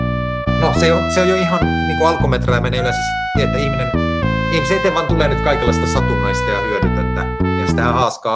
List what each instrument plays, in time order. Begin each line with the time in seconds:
Already playing: picked electric bass B1, trumpet D5
0.46 picked electric bass B1, trumpet D5
0.75 picked electric bass E2, trumpet E5
1.62 picked electric bass E2, trumpet G5
2.20 picked electric bass B1
2.48 picked electric bass A1
2.78 trumpet F#5
3.35 picked electric bass A1, trumpet E5
3.94 picked electric bass E2, trumpet D5
4.22 picked electric bass A1, trumpet C5
5.09 picked electric bass A1, trumpet A4
5.67 picked electric bass E2
5.95 picked electric bass B1, trumpet B4
6.83 picked electric bass B1, trumpet A4
7.40 picked electric bass F#2, trumpet A4
7.69 picked electric bass E2
7.73 trumpet G4